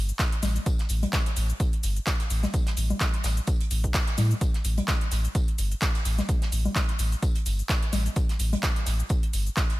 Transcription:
Already playing: G1
0.09 closed hi-hat, cabasa
0.19 kick, snare, clap, closed hi-hat, tambourine, cabasa
0.32 closed hi-hat
0.43 A1, snare, open hi-hat, tambourine, low conga, cabasa
0.56 closed hi-hat, cabasa
0.66 kick, closed hi-hat, tambourine, cabasa
0.79 snare, closed hi-hat
0.89 A1, open hi-hat, tambourine, cabasa
1.03 closed hi-hat, low conga, cabasa
1.13 kick, snare, clap, closed hi-hat, tambourine, cabasa
1.26 closed hi-hat
1.36 A1, open hi-hat, tambourine, cabasa
1.50 closed hi-hat, cabasa
1.60 kick, closed hi-hat, tambourine, cabasa
1.73 closed hi-hat
1.83 G1, open hi-hat, tambourine, cabasa
1.96 closed hi-hat, cabasa
2.06 kick, snare, clap, closed hi-hat, tambourine, cabasa
2.20 closed hi-hat
2.30 A1, open hi-hat, tambourine, cabasa
2.43 snare, closed hi-hat, low conga, cabasa
2.54 kick, closed hi-hat, tambourine, cabasa
2.67 snare, closed hi-hat
2.77 A1, open hi-hat, tambourine, cabasa
2.90 closed hi-hat, low conga, cabasa
3.00 kick, snare, clap, closed hi-hat, tambourine, cabasa
3.14 closed hi-hat
3.24 A1, snare, open hi-hat, tambourine, cabasa
3.37 closed hi-hat, cabasa
3.47 kick, closed hi-hat, tambourine, cabasa
3.61 closed hi-hat
3.71 A1, open hi-hat, tambourine, cabasa
3.84 kick, closed hi-hat, cabasa
3.94 kick, snare, clap, closed hi-hat, tambourine, cabasa
4.07 closed hi-hat
4.18 A2, snare, open hi-hat, tambourine, low conga, cabasa
4.31 closed hi-hat, cabasa
4.41 kick, closed hi-hat, tambourine, cabasa
4.54 snare, closed hi-hat
4.65 A1, open hi-hat, tambourine, cabasa
4.78 closed hi-hat, low conga, cabasa
4.88 kick, snare, clap, closed hi-hat, tambourine, cabasa
5.01 closed hi-hat
5.11 A1, snare, open hi-hat, tambourine, cabasa
5.25 closed hi-hat, cabasa
5.35 kick, closed hi-hat, tambourine, cabasa
5.48 closed hi-hat
5.58 G1, open hi-hat, tambourine, cabasa
5.72 closed hi-hat, cabasa
5.82 kick, snare, clap, closed hi-hat, tambourine, cabasa
5.95 closed hi-hat
6.05 A1, open hi-hat, tambourine, cabasa
6.18 snare, closed hi-hat, low conga, cabasa
6.29 kick, closed hi-hat, tambourine, cabasa
6.42 snare, closed hi-hat
6.52 A1, open hi-hat, tambourine, cabasa
6.65 low conga, cabasa
6.75 kick, snare, clap, closed hi-hat, tambourine, cabasa
6.89 closed hi-hat
6.99 A1, open hi-hat, tambourine, cabasa
7.12 closed hi-hat, cabasa
7.22 kick, closed hi-hat, tambourine, cabasa
7.35 closed hi-hat
7.46 G1, open hi-hat, tambourine, cabasa
7.59 closed hi-hat, cabasa
7.69 kick, snare, clap, closed hi-hat, tambourine, cabasa
7.83 closed hi-hat
7.93 A1, snare, open hi-hat, tambourine, low conga, cabasa
8.06 closed hi-hat, cabasa
8.16 kick, closed hi-hat, tambourine, cabasa
8.29 snare, closed hi-hat
8.39 A1, open hi-hat, tambourine, cabasa
8.53 closed hi-hat, low conga, cabasa
8.63 kick, snare, clap, closed hi-hat, tambourine, cabasa
8.76 closed hi-hat
8.86 A1, snare, open hi-hat, tambourine, cabasa
9.00 closed hi-hat, cabasa
9.09 kick, closed hi-hat, tambourine, cabasa
9.23 closed hi-hat
9.33 G1, open hi-hat, tambourine, cabasa
9.47 closed hi-hat, cabasa
9.57 kick, snare, clap, closed hi-hat, tambourine, cabasa
9.70 closed hi-hat

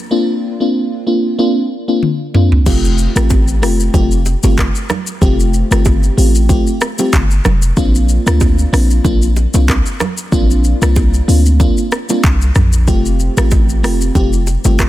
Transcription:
0.11 A#3 C4 D4 F4
0.60 A#3 C4 D4 F4
1.07 A#3 C4 D4 F4
1.38 A#3 C4 D4 F4
1.88 A#3 C4 D4 F4
2.03 high tom
2.34 A#3 C4 D4 F4, mid tom
2.52 floor tom
2.66 F1 A3 C4 F4 G4, kick, crash, low conga, shaker
2.84 shaker
2.98 shaker
3.16 A1 A3 C4 F4 G4, cross-stick, shaker
3.30 kick, high bongo, shaker
3.48 shaker
3.62 F1 A3 C4 F4 G4, cross-stick, open hi-hat, shaker
3.80 shaker
3.94 F1 A3 C4 F4 G4, kick, low bongo, low conga, shaker
4.11 shaker
4.26 high bongo, shaker
4.43 G1 A3 C4 F4 G4, low bongo, shaker
4.58 kick, cross-stick, clap, high bongo, shaker
4.75 shaker
4.89 cross-stick, low bongo, low conga, shaker
5.07 shaker
5.21 F1 A3 C4 F4 G4, kick, low conga, shaker
5.40 shaker
5.54 shaker
5.71 G1 A3 C4 F4 G4, cross-stick, shaker
5.85 kick, high bongo, shaker
6.03 shaker
6.17 A1 A3 C4 F4 G4, open hi-hat, shaker
6.35 shaker
6.49 A3 C4 F4 G4, kick, low bongo, low conga, shaker
6.67 shaker
6.81 cross-stick, high bongo, shaker
6.99 A3 C4 F4 G4, low bongo, shaker
7.13 G1, kick, clap, high bongo, shaker
7.31 shaker
7.45 F1, cross-stick, low bongo, low conga, shaker
7.62 shaker
7.77 A#1 A#3 C4 D4 F4, kick, low conga, shaker
7.95 shaker
8.09 shaker
8.26 D2 A#3 C4 D4 F4, cross-stick, shaker
8.41 kick, high bongo, shaker
8.59 shaker
8.72 A#1 A#3 C4 D4 F4, cross-stick, open hi-hat, shaker
8.91 shaker
9.04 A#1 A#3 C4 D4 F4, kick, low bongo, low conga, shaker
9.22 shaker
9.36 high bongo, shaker
9.54 C2 A#3 C4 D4 F4, low bongo, shaker
9.68 kick, cross-stick, clap, high bongo, shaker
9.86 shaker
10.00 cross-stick, low bongo, low conga, shaker
10.18 shaker
10.32 A#1 A#3 C4 D4 F4, kick, low conga, shaker
10.50 shaker
10.64 shaker
10.82 C2 A#3 C4 D4 F4, cross-stick, shaker
10.96 kick, high bongo, shaker
11.14 shaker
11.28 D2 A#3 C4 D4 F4, open hi-hat, shaker
11.46 shaker
11.60 A#3 C4 D4 F4, kick, low bongo, low conga, shaker
11.77 shaker
11.92 cross-stick, high bongo, shaker
12.09 A#3 C4 D4 F4, low bongo, shaker
12.24 C2, kick, clap, high bongo, shaker
12.41 shaker
12.55 A#1, cross-stick, mid tom, low bongo, low conga, shaker
12.73 shaker
12.87 F1 A3 C4 F4 G4, kick, low conga, shaker
13.06 shaker
13.19 shaker
13.37 A1 A3 C4 F4 G4, cross-stick, shaker
13.51 kick, high bongo, shaker
13.69 shaker
13.83 F1 A3 C4 F4 G4, cross-stick, open hi-hat, shaker
14.01 shaker
14.15 F1 A3 C4 F4 G4, kick, low bongo, low conga, shaker
14.33 shaker
14.47 high bongo, shaker
14.65 G1 A3 C4 F4 G4, low bongo, shaker
14.79 kick, cross-stick, clap, high bongo, shaker

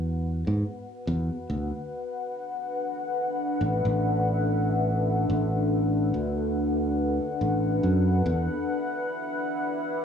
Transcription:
Already playing: E2 E4 B4 D5 F#5 G#5
0.47 G#2
1.07 E2
1.49 D2 D4
1.87 A4
2.26 E5
3.61 A1
3.85 A1
5.30 A1
6.14 D2
7.41 A1
7.83 F#2
8.26 E2 E4
8.64 D5
9.58 G#5

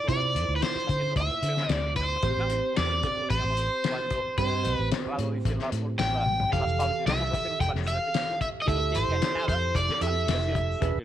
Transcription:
0.08 C3 E4 F4 C5 D5, kick, closed hi-hat
0.35 F2, closed hi-hat
0.49 D2
0.56 B4
0.62 C5, snare, closed hi-hat, tambourine
0.75 muted fingered electric bass stroke
0.89 D3, kick, closed hi-hat
1.16 D2 E5, kick, closed hi-hat
1.42 D3, closed hi-hat
1.57 snare
1.69 D2 D5, snare, closed hi-hat, tambourine
1.96 C5, kick, closed hi-hat
2.23 A1 C4 G4 C5, kick, closed hi-hat
2.37 A1
2.50 closed hi-hat
2.77 E2 D5, snare, closed hi-hat, tambourine
3.03 kick, closed hi-hat
3.30 A1 C5, kick, closed hi-hat
3.44 A1
3.57 closed hi-hat
3.84 snare, closed hi-hat, tambourine
4.10 kick, closed hi-hat
4.38 G2 C4 G4 C5, kick, closed hi-hat
4.65 C2, closed hi-hat
4.74 B4
4.79 A1
4.92 snare, closed hi-hat, tambourine
5.06 muted fingered electric bass stroke
5.18 A2, closed hi-hat
5.45 A1, kick, closed hi-hat
5.59 snare
5.72 A2, closed hi-hat
5.99 A1 G5, snare, closed hi-hat, tambourine
6.26 high tom
6.40 floor tom
6.52 F1 E3 G4 A4 F5, kick, closed hi-hat
6.65 F1
6.80 closed hi-hat
7.06 C2 E5, snare, closed hi-hat, tambourine
7.34 kick, closed hi-hat
7.60 F1 G5, kick, closed hi-hat
7.74 F1, snare
7.87 F5, closed hi-hat
8.14 snare, closed hi-hat, tambourine
8.41 E5, kick, closed hi-hat
8.62 D#5
8.67 D2 E4 G4 A4 E5, kick, closed hi-hat
8.95 A1 C5, closed hi-hat
9.08 F1
9.22 snare, closed hi-hat, tambourine
9.35 muted fingered electric bass stroke
9.48 F2 C5, kick, closed hi-hat
9.75 F1 D5, kick, closed hi-hat
9.89 snare
10.01 F2 E4 G4 A4 E5, closed hi-hat
10.28 F1, snare, closed hi-hat, tambourine
10.55 kick, closed hi-hat
10.81 E1 D4 G#4 B4, kick, closed hi-hat
10.95 E1

